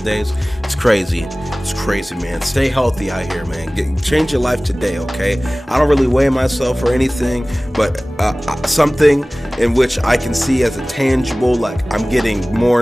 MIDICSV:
0, 0, Header, 1, 5, 480
1, 0, Start_track
1, 0, Key_signature, 3, "minor"
1, 0, Tempo, 444444
1, 1175, Time_signature, 4, 2, 24, 8
1, 13729, End_track
2, 0, Start_track
2, 0, Title_t, "Ambient pad"
2, 0, Program_c, 0, 92
2, 0, Note_on_c, 0, 66, 71
2, 0, Note_on_c, 0, 76, 75
2, 0, Note_on_c, 0, 80, 81
2, 5008, Note_on_c, 0, 59, 81
2, 5278, Note_on_c, 0, 69, 73
2, 5445, Note_on_c, 0, 74, 80
2, 6194, Note_off_c, 0, 76, 0
2, 6575, Note_off_c, 0, 80, 0
2, 8847, Note_on_c, 0, 64, 77
2, 8855, Note_off_c, 0, 69, 0
2, 9033, Note_on_c, 0, 71, 94
2, 9046, Note_on_c, 0, 78, 92
2, 9080, Note_on_c, 0, 80, 85
2, 10412, Note_off_c, 0, 66, 0
2, 10414, Note_off_c, 0, 59, 0
2, 12687, Note_on_c, 0, 66, 91
2, 12690, Note_off_c, 0, 74, 0
2, 13462, Note_off_c, 0, 71, 0
2, 13729, Note_off_c, 0, 64, 0
2, 13729, Note_off_c, 0, 66, 0
2, 13729, Note_off_c, 0, 78, 0
2, 13729, Note_off_c, 0, 80, 0
2, 13729, End_track
3, 0, Start_track
3, 0, Title_t, "Clean electric guitar"
3, 0, Program_c, 1, 27
3, 0, Note_on_c, 1, 69, 80
3, 104, Note_on_c, 1, 54, 82
3, 112, Note_off_c, 1, 69, 0
3, 117, Note_on_c, 1, 64, 73
3, 132, Note_on_c, 1, 68, 73
3, 144, Note_off_c, 1, 68, 0
3, 149, Note_on_c, 1, 69, 87
3, 187, Note_off_c, 1, 54, 0
3, 194, Note_off_c, 1, 64, 0
3, 210, Note_off_c, 1, 69, 0
3, 1277, Note_on_c, 1, 54, 91
3, 1309, Note_on_c, 1, 64, 84
3, 1335, Note_on_c, 1, 68, 80
3, 1361, Note_off_c, 1, 68, 0
3, 1365, Note_on_c, 1, 69, 102
3, 1986, Note_off_c, 1, 54, 0
3, 2002, Note_off_c, 1, 64, 0
3, 2019, Note_on_c, 1, 54, 82
3, 2030, Note_off_c, 1, 69, 0
3, 2034, Note_on_c, 1, 64, 78
3, 2048, Note_on_c, 1, 68, 75
3, 2066, Note_on_c, 1, 69, 91
3, 2168, Note_off_c, 1, 54, 0
3, 2176, Note_off_c, 1, 64, 0
3, 2182, Note_off_c, 1, 68, 0
3, 2192, Note_off_c, 1, 69, 0
3, 3206, Note_on_c, 1, 54, 73
3, 3233, Note_on_c, 1, 64, 65
3, 3265, Note_on_c, 1, 68, 67
3, 3294, Note_on_c, 1, 69, 82
3, 3910, Note_off_c, 1, 54, 0
3, 3924, Note_off_c, 1, 64, 0
3, 3940, Note_off_c, 1, 68, 0
3, 3954, Note_off_c, 1, 69, 0
3, 4402, Note_on_c, 1, 54, 73
3, 4432, Note_on_c, 1, 64, 67
3, 4460, Note_on_c, 1, 68, 70
3, 4490, Note_on_c, 1, 69, 82
3, 4982, Note_off_c, 1, 54, 0
3, 4997, Note_off_c, 1, 64, 0
3, 5011, Note_off_c, 1, 68, 0
3, 5026, Note_off_c, 1, 69, 0
3, 5119, Note_on_c, 1, 59, 89
3, 5159, Note_on_c, 1, 69, 81
3, 5202, Note_on_c, 1, 74, 100
3, 5827, Note_off_c, 1, 59, 0
3, 5847, Note_off_c, 1, 69, 0
3, 5860, Note_on_c, 1, 59, 83
3, 5868, Note_off_c, 1, 74, 0
3, 5881, Note_on_c, 1, 69, 74
3, 5906, Note_on_c, 1, 74, 89
3, 6008, Note_off_c, 1, 59, 0
3, 6019, Note_off_c, 1, 69, 0
3, 6031, Note_off_c, 1, 74, 0
3, 7044, Note_on_c, 1, 59, 73
3, 7086, Note_on_c, 1, 69, 66
3, 7130, Note_on_c, 1, 74, 78
3, 7749, Note_off_c, 1, 59, 0
3, 7770, Note_off_c, 1, 69, 0
3, 7789, Note_on_c, 1, 59, 78
3, 7792, Note_off_c, 1, 74, 0
3, 7807, Note_on_c, 1, 69, 72
3, 7827, Note_off_c, 1, 69, 0
3, 7832, Note_on_c, 1, 74, 89
3, 7870, Note_off_c, 1, 59, 0
3, 7891, Note_off_c, 1, 74, 0
3, 8965, Note_on_c, 1, 52, 90
3, 9010, Note_on_c, 1, 62, 84
3, 9054, Note_on_c, 1, 68, 100
3, 9670, Note_off_c, 1, 52, 0
3, 9692, Note_off_c, 1, 62, 0
3, 9709, Note_on_c, 1, 52, 85
3, 9715, Note_off_c, 1, 68, 0
3, 9731, Note_on_c, 1, 62, 77
3, 9753, Note_on_c, 1, 68, 93
3, 9853, Note_off_c, 1, 52, 0
3, 9864, Note_off_c, 1, 62, 0
3, 9875, Note_off_c, 1, 68, 0
3, 10886, Note_on_c, 1, 52, 74
3, 10932, Note_on_c, 1, 62, 69
3, 10972, Note_on_c, 1, 68, 78
3, 11590, Note_off_c, 1, 52, 0
3, 11614, Note_off_c, 1, 62, 0
3, 11628, Note_on_c, 1, 52, 82
3, 11633, Note_off_c, 1, 68, 0
3, 11650, Note_on_c, 1, 62, 72
3, 11672, Note_on_c, 1, 68, 91
3, 11709, Note_off_c, 1, 52, 0
3, 11720, Note_off_c, 1, 62, 0
3, 11731, Note_off_c, 1, 68, 0
3, 12083, Note_on_c, 1, 52, 72
3, 12128, Note_on_c, 1, 62, 68
3, 12170, Note_on_c, 1, 68, 81
3, 12663, Note_off_c, 1, 52, 0
3, 12685, Note_off_c, 1, 62, 0
3, 12706, Note_off_c, 1, 68, 0
3, 12806, Note_on_c, 1, 54, 89
3, 12834, Note_on_c, 1, 64, 81
3, 12868, Note_on_c, 1, 68, 79
3, 12895, Note_on_c, 1, 69, 100
3, 13511, Note_off_c, 1, 54, 0
3, 13525, Note_off_c, 1, 64, 0
3, 13541, Note_off_c, 1, 68, 0
3, 13551, Note_on_c, 1, 54, 83
3, 13555, Note_off_c, 1, 69, 0
3, 13564, Note_on_c, 1, 64, 75
3, 13579, Note_on_c, 1, 68, 75
3, 13594, Note_on_c, 1, 69, 90
3, 13694, Note_off_c, 1, 54, 0
3, 13701, Note_off_c, 1, 64, 0
3, 13708, Note_off_c, 1, 68, 0
3, 13715, Note_off_c, 1, 69, 0
3, 13729, End_track
4, 0, Start_track
4, 0, Title_t, "Detuned saw bass"
4, 0, Program_c, 2, 39
4, 0, Note_on_c, 2, 30, 98
4, 202, Note_off_c, 2, 30, 0
4, 218, Note_on_c, 2, 37, 89
4, 937, Note_on_c, 2, 33, 95
4, 953, Note_off_c, 2, 37, 0
4, 1077, Note_off_c, 2, 33, 0
4, 1169, Note_on_c, 2, 30, 99
4, 2121, Note_off_c, 2, 30, 0
4, 2371, Note_on_c, 2, 30, 85
4, 3082, Note_off_c, 2, 30, 0
4, 3095, Note_on_c, 2, 30, 97
4, 4044, Note_off_c, 2, 30, 0
4, 4055, Note_on_c, 2, 37, 87
4, 4527, Note_off_c, 2, 37, 0
4, 4533, Note_on_c, 2, 28, 80
4, 4760, Note_off_c, 2, 28, 0
4, 4767, Note_on_c, 2, 30, 96
4, 4997, Note_off_c, 2, 30, 0
4, 5015, Note_on_c, 2, 35, 94
4, 5964, Note_off_c, 2, 35, 0
4, 6210, Note_on_c, 2, 35, 85
4, 6922, Note_off_c, 2, 35, 0
4, 6933, Note_on_c, 2, 35, 95
4, 7883, Note_off_c, 2, 35, 0
4, 7888, Note_on_c, 2, 30, 88
4, 8616, Note_on_c, 2, 38, 97
4, 8632, Note_off_c, 2, 30, 0
4, 8756, Note_off_c, 2, 38, 0
4, 8853, Note_on_c, 2, 28, 98
4, 9803, Note_off_c, 2, 28, 0
4, 10062, Note_on_c, 2, 28, 87
4, 10767, Note_off_c, 2, 28, 0
4, 10774, Note_on_c, 2, 28, 93
4, 11724, Note_off_c, 2, 28, 0
4, 12131, Note_on_c, 2, 35, 100
4, 12210, Note_off_c, 2, 35, 0
4, 12696, Note_on_c, 2, 30, 93
4, 13645, Note_off_c, 2, 30, 0
4, 13729, End_track
5, 0, Start_track
5, 0, Title_t, "Drums"
5, 121, Note_on_c, 9, 37, 61
5, 229, Note_off_c, 9, 37, 0
5, 448, Note_on_c, 9, 36, 105
5, 449, Note_on_c, 9, 82, 57
5, 556, Note_off_c, 9, 36, 0
5, 557, Note_off_c, 9, 82, 0
5, 692, Note_on_c, 9, 39, 102
5, 800, Note_off_c, 9, 39, 0
5, 840, Note_on_c, 9, 36, 61
5, 930, Note_on_c, 9, 82, 54
5, 948, Note_off_c, 9, 36, 0
5, 1038, Note_off_c, 9, 82, 0
5, 1170, Note_on_c, 9, 36, 114
5, 1278, Note_off_c, 9, 36, 0
5, 1412, Note_on_c, 9, 82, 53
5, 1520, Note_off_c, 9, 82, 0
5, 1570, Note_on_c, 9, 82, 30
5, 1650, Note_on_c, 9, 39, 104
5, 1678, Note_off_c, 9, 82, 0
5, 1758, Note_off_c, 9, 39, 0
5, 1808, Note_on_c, 9, 82, 30
5, 1891, Note_off_c, 9, 82, 0
5, 1891, Note_on_c, 9, 82, 52
5, 1999, Note_off_c, 9, 82, 0
5, 2043, Note_on_c, 9, 37, 60
5, 2151, Note_off_c, 9, 37, 0
5, 2285, Note_on_c, 9, 37, 45
5, 2371, Note_on_c, 9, 82, 53
5, 2393, Note_off_c, 9, 37, 0
5, 2479, Note_off_c, 9, 82, 0
5, 2527, Note_on_c, 9, 37, 48
5, 2611, Note_on_c, 9, 39, 102
5, 2635, Note_off_c, 9, 37, 0
5, 2719, Note_off_c, 9, 39, 0
5, 2764, Note_on_c, 9, 36, 102
5, 2851, Note_on_c, 9, 82, 54
5, 2872, Note_off_c, 9, 36, 0
5, 2959, Note_off_c, 9, 82, 0
5, 3091, Note_on_c, 9, 36, 112
5, 3199, Note_off_c, 9, 36, 0
5, 3334, Note_on_c, 9, 82, 51
5, 3442, Note_off_c, 9, 82, 0
5, 3489, Note_on_c, 9, 82, 30
5, 3573, Note_on_c, 9, 39, 100
5, 3597, Note_off_c, 9, 82, 0
5, 3681, Note_off_c, 9, 39, 0
5, 3723, Note_on_c, 9, 82, 29
5, 3725, Note_on_c, 9, 36, 59
5, 3812, Note_off_c, 9, 82, 0
5, 3812, Note_on_c, 9, 37, 33
5, 3812, Note_on_c, 9, 82, 50
5, 3833, Note_off_c, 9, 36, 0
5, 3920, Note_off_c, 9, 37, 0
5, 3920, Note_off_c, 9, 82, 0
5, 3968, Note_on_c, 9, 37, 58
5, 4076, Note_off_c, 9, 37, 0
5, 4293, Note_on_c, 9, 36, 106
5, 4298, Note_on_c, 9, 82, 54
5, 4401, Note_off_c, 9, 36, 0
5, 4406, Note_off_c, 9, 82, 0
5, 4535, Note_on_c, 9, 39, 103
5, 4643, Note_off_c, 9, 39, 0
5, 4687, Note_on_c, 9, 36, 60
5, 4778, Note_on_c, 9, 82, 52
5, 4795, Note_off_c, 9, 36, 0
5, 4886, Note_off_c, 9, 82, 0
5, 5016, Note_on_c, 9, 36, 108
5, 5124, Note_off_c, 9, 36, 0
5, 5258, Note_on_c, 9, 82, 52
5, 5366, Note_off_c, 9, 82, 0
5, 5411, Note_on_c, 9, 82, 28
5, 5501, Note_on_c, 9, 39, 101
5, 5519, Note_off_c, 9, 82, 0
5, 5609, Note_off_c, 9, 39, 0
5, 5654, Note_on_c, 9, 82, 29
5, 5742, Note_off_c, 9, 82, 0
5, 5742, Note_on_c, 9, 82, 50
5, 5850, Note_off_c, 9, 82, 0
5, 5894, Note_on_c, 9, 37, 59
5, 6002, Note_off_c, 9, 37, 0
5, 6133, Note_on_c, 9, 37, 45
5, 6220, Note_on_c, 9, 82, 49
5, 6241, Note_off_c, 9, 37, 0
5, 6328, Note_off_c, 9, 82, 0
5, 6373, Note_on_c, 9, 37, 46
5, 6454, Note_on_c, 9, 39, 102
5, 6481, Note_off_c, 9, 37, 0
5, 6562, Note_off_c, 9, 39, 0
5, 6605, Note_on_c, 9, 36, 100
5, 6697, Note_on_c, 9, 82, 50
5, 6713, Note_off_c, 9, 36, 0
5, 6805, Note_off_c, 9, 82, 0
5, 6932, Note_on_c, 9, 36, 109
5, 7040, Note_off_c, 9, 36, 0
5, 7174, Note_on_c, 9, 82, 49
5, 7282, Note_off_c, 9, 82, 0
5, 7328, Note_on_c, 9, 82, 28
5, 7413, Note_on_c, 9, 39, 95
5, 7436, Note_off_c, 9, 82, 0
5, 7521, Note_off_c, 9, 39, 0
5, 7564, Note_on_c, 9, 36, 58
5, 7571, Note_on_c, 9, 82, 29
5, 7659, Note_off_c, 9, 82, 0
5, 7659, Note_on_c, 9, 37, 33
5, 7659, Note_on_c, 9, 82, 48
5, 7672, Note_off_c, 9, 36, 0
5, 7767, Note_off_c, 9, 37, 0
5, 7767, Note_off_c, 9, 82, 0
5, 7806, Note_on_c, 9, 37, 61
5, 7914, Note_off_c, 9, 37, 0
5, 8132, Note_on_c, 9, 36, 95
5, 8135, Note_on_c, 9, 82, 52
5, 8240, Note_off_c, 9, 36, 0
5, 8243, Note_off_c, 9, 82, 0
5, 8374, Note_on_c, 9, 39, 96
5, 8482, Note_off_c, 9, 39, 0
5, 8526, Note_on_c, 9, 36, 57
5, 8612, Note_on_c, 9, 82, 50
5, 8634, Note_off_c, 9, 36, 0
5, 8720, Note_off_c, 9, 82, 0
5, 8852, Note_on_c, 9, 36, 105
5, 8960, Note_off_c, 9, 36, 0
5, 9096, Note_on_c, 9, 82, 53
5, 9204, Note_off_c, 9, 82, 0
5, 9249, Note_on_c, 9, 82, 28
5, 9335, Note_on_c, 9, 39, 94
5, 9357, Note_off_c, 9, 82, 0
5, 9443, Note_off_c, 9, 39, 0
5, 9485, Note_on_c, 9, 82, 29
5, 9572, Note_off_c, 9, 82, 0
5, 9572, Note_on_c, 9, 82, 49
5, 9680, Note_off_c, 9, 82, 0
5, 9722, Note_on_c, 9, 37, 65
5, 9830, Note_off_c, 9, 37, 0
5, 9968, Note_on_c, 9, 37, 49
5, 10054, Note_on_c, 9, 82, 53
5, 10076, Note_off_c, 9, 37, 0
5, 10162, Note_off_c, 9, 82, 0
5, 10206, Note_on_c, 9, 37, 51
5, 10292, Note_on_c, 9, 39, 95
5, 10314, Note_off_c, 9, 37, 0
5, 10400, Note_off_c, 9, 39, 0
5, 10445, Note_on_c, 9, 36, 96
5, 10533, Note_on_c, 9, 82, 50
5, 10553, Note_off_c, 9, 36, 0
5, 10641, Note_off_c, 9, 82, 0
5, 10774, Note_on_c, 9, 36, 107
5, 10882, Note_off_c, 9, 36, 0
5, 11016, Note_on_c, 9, 82, 54
5, 11124, Note_off_c, 9, 82, 0
5, 11170, Note_on_c, 9, 82, 31
5, 11255, Note_on_c, 9, 39, 95
5, 11278, Note_off_c, 9, 82, 0
5, 11363, Note_off_c, 9, 39, 0
5, 11407, Note_on_c, 9, 36, 54
5, 11411, Note_on_c, 9, 82, 30
5, 11502, Note_off_c, 9, 82, 0
5, 11502, Note_on_c, 9, 37, 36
5, 11502, Note_on_c, 9, 82, 52
5, 11515, Note_off_c, 9, 36, 0
5, 11610, Note_off_c, 9, 37, 0
5, 11610, Note_off_c, 9, 82, 0
5, 11654, Note_on_c, 9, 37, 65
5, 11742, Note_on_c, 9, 82, 29
5, 11762, Note_off_c, 9, 37, 0
5, 11850, Note_off_c, 9, 82, 0
5, 11974, Note_on_c, 9, 36, 97
5, 11980, Note_on_c, 9, 82, 56
5, 12082, Note_off_c, 9, 36, 0
5, 12088, Note_off_c, 9, 82, 0
5, 12213, Note_on_c, 9, 39, 97
5, 12321, Note_off_c, 9, 39, 0
5, 12368, Note_on_c, 9, 36, 56
5, 12457, Note_on_c, 9, 82, 50
5, 12476, Note_off_c, 9, 36, 0
5, 12565, Note_off_c, 9, 82, 0
5, 12694, Note_on_c, 9, 36, 110
5, 12802, Note_off_c, 9, 36, 0
5, 12936, Note_on_c, 9, 82, 56
5, 13044, Note_off_c, 9, 82, 0
5, 13088, Note_on_c, 9, 82, 31
5, 13173, Note_on_c, 9, 39, 102
5, 13196, Note_off_c, 9, 82, 0
5, 13281, Note_off_c, 9, 39, 0
5, 13325, Note_on_c, 9, 82, 32
5, 13414, Note_off_c, 9, 82, 0
5, 13414, Note_on_c, 9, 82, 53
5, 13522, Note_off_c, 9, 82, 0
5, 13562, Note_on_c, 9, 37, 64
5, 13670, Note_off_c, 9, 37, 0
5, 13729, End_track
0, 0, End_of_file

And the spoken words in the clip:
days. It's crazy. It's crazy, man. Stay healthy out here, man. Get, change your life today, okay? I don't really weigh myself or anything, but uh, something in which I can see as a tangible, like I'm getting more